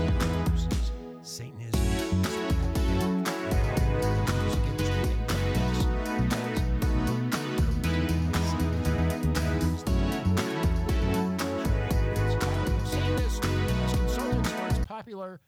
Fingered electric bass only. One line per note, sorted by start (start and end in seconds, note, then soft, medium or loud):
0.00 0.16 E2 loud
0.21 0.41 E2 medium
0.46 0.67 E2 loud
1.74 1.94 F#2 loud
2.12 2.22 F#2 loud
2.50 2.70 E2 loud
2.88 2.98 F#2 loud
3.01 3.21 F#3 medium
3.52 3.72 G#1 loud
3.77 3.97 G#1 loud
4.03 4.23 G#1 medium
4.28 4.48 F#1 loud
4.53 4.73 G#1 medium
4.79 4.99 F#1 loud
5.30 5.50 F#1 loud
5.55 5.95 B1 loud
6.19 6.29 B1 loud
6.57 6.77 B1 medium
6.95 7.05 B1 loud
7.07 7.28 B2 medium
7.58 7.78 D#2 medium
7.84 8.04 E2 loud
8.09 8.29 E2 medium
8.34 8.55 E2 loud
8.60 8.80 E2 loud
8.85 8.95 D#2 loud
8.98 9.08 E2 medium
9.23 9.33 D#2 medium
9.36 9.56 D#2 medium
9.62 9.72 E2 medium
9.87 10.07 F#2 loud
10.25 10.35 F#2 medium
10.64 10.84 E2 medium
11.02 11.12 F#2 loud
11.14 11.34 F#3 medium
11.65 11.85 G#1 loud
11.91 12.11 G#1 loud
12.16 12.36 G#1 medium
12.41 12.61 F#1 loud
12.67 12.87 G#1 loud
12.92 13.12 F#1 loud
13.43 13.63 F#1 loud
13.68 14.09 B1 loud
14.32 14.42 B1 medium
14.70 14.84 B1 loud